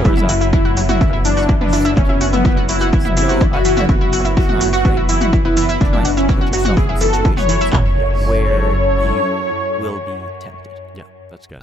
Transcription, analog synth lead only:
X:1
M:4/4
L:1/16
Q:1/4=125
K:F#m
V:1 name="Analog synth lead"
E3 z E2 z E2 z D2 z D2 z | C2 z B,2 z E2 E2 E2 z F2 z | F3 z F2 z F2 z E2 z E2 z | D2 z C2 z F2 G2 A2 z c2 z |
c16- | c16 |]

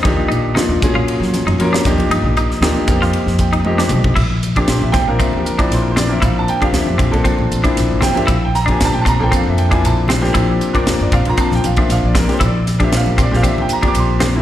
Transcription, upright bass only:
X:1
M:4/4
L:1/16
Q:"Swing 16ths" 1/4=117
K:Fmix
V:1 name="Upright bass" clef=bass
E,, z B,,,2 z E,, z B,,2 _G, z _G,, F,, z E,, z | G,, B,,,2 z D,, z F,,2 z F,,4- F,, _C,, z | [K:Bblyd] B,,,4 B,, B,,, B,, B,,, z D,,3 B,,,4 | B,,,2 z2 D,, F,, B,, B,,, z B,,, B,,, z B,,, G,,,2 z |
B,,,4 B,, B,,, B,, B,,, z F,,3 B,,,4 | B,,,2 z2 E,, G,, B,, B,,, z B,,, B,,, z B,,, B,,,2 z | B,,,4 B,, B,,, B,, B,,, z D,,3 B,,,4 |]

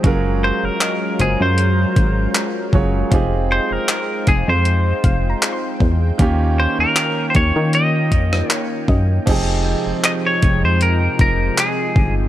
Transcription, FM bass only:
X:1
M:4/4
L:1/16
Q:"Swing 16ths" 1/4=78
K:Fm
V:1 name="FM bass" clef=bass
_G,,,3 G,,, z2 G,,, _G,,3 A,,,2 z2 G,,,2 | F,,,3 F,,, z2 F,,, F,,3 F,,,2 z2 =E,,2 | E,,3 E,, z2 E,, E,3 F,,2 z2 _G,,2 | F,,,3 F,,, z2 F,,, F,,3 F,,,2 z2 G,,,2 |]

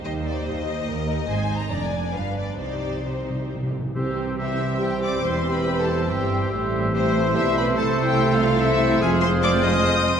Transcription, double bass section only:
X:1
M:3/4
L:1/8
Q:1/4=143
K:Cm
V:1 name="Double bass section" clef=bass
E,,2 E,,2 E,,2 | A,,,2 F,,,2 G,,,2 | C,,4- C,, z | [K:C] C,,6 |
E,,,4 G,,,2 | A,,,4 B,,,2 | C,,6 | [K:Fdor] F,,,6 |]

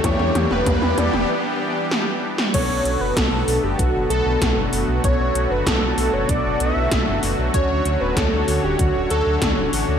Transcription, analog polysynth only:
X:1
M:4/4
L:1/8
Q:1/4=96
K:Bm
V:1 name="Analog polysynth"
[E,DEG]3 [E,DEG] z4 | [B,,B,DA]3 [B,,B,DA]4- [B,,B,DA] | [B,,B,DA]3 [B,,B,DA]4- [B,,B,DA] | [D,CDF]3 [D,CDF]4- [D,CDF] |]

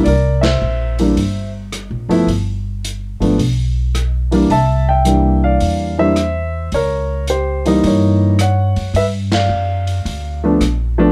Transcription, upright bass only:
X:1
M:4/4
L:1/8
Q:"Swing" 1/4=108
K:C
V:1 name="Upright bass" clef=bass
C,,2 _B,,,2 G,,,2- (3G,,, B,,, ^F,,, | G,,,3 _A,,, B,,,4 | C,,4 E,,4 | ^C,,4 G,,3 ^F,, |
G,,2 ^F,,2 D,,2 _B,,,2 |]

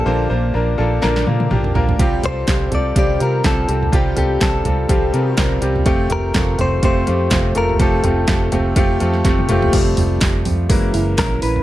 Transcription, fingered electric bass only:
X:1
M:4/4
L:1/8
Q:"Swing 16ths" 1/4=124
K:Fmix
V:1 name="Fingered electric bass" clef=bass
B,,, B,,, B,,, B,,, B,,, B,, B,,, B,,, | C,, C,, C,, C,, C,, C, C,, C,, | C,, C,, C,, C,, C,, C, C,, C,, | F,,, F,,, F,,, F,,, F,,, F,, F,,, F,,, |
F,,, F,,, F,,, F,,, F,,, F,, F,,, F,,, | F,,, F,,, F,,, F,, _G,,, G,,, B,,, B,,, |]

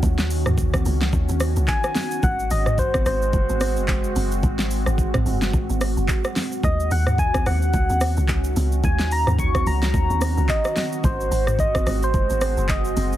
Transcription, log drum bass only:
X:1
M:4/4
L:1/16
Q:"Swing 16ths" 1/4=109
K:Ebdor
V:1 name="Log drum bass" clef=bass
E,,3 E,,3 D,,2 E,, E,,2 D,, z4 | A,,,2 A,,,4 A,,,2 G,,, A,,,2 G,,,3 G,,,2 | A,,,3 A,,,3 G,,,2 A,,, A,,,2 G,,, z4 | E,,2 E,,4 E,,2 D,, E,,2 D,,3 D,,2 |
E,,3 E,,3 D,,2 E,, E,,2 D,, z4 | A,,,2 A,,,4 A,,,2 G,,, A,,,2 G,,,3 G,,,2 |]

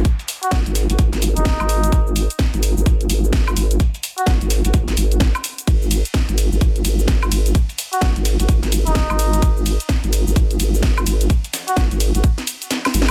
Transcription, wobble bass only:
X:1
M:4/4
L:1/16
Q:"Swing 16ths" 1/4=128
K:D#phr
V:1 name="Wobble bass" clef=bass
z4 G,,, G,,,2 G,,, G,,, G,,,2 F,,,2 G,,,3 | G,,,3 z2 G,,,2 G,,, G,,,2 G,,,2 G,,,2 G,,,2 | z4 G,,, G,,,2 G,,, A,,, G,,, G,,,3 z3 | G,,,3 z2 G,,,2 G,,, G,,,2 G,,,2 G,,,2 G,,,2 |
z4 G,,, G,,,2 G,,, G,,, G,,,2 F,,,2 G,,,3 | G,,,3 z2 G,,,2 G,,, G,,,2 G,,,2 G,,,2 G,,,2 | z4 G,,, G,,,2 G,,, z6 G,,,2 |]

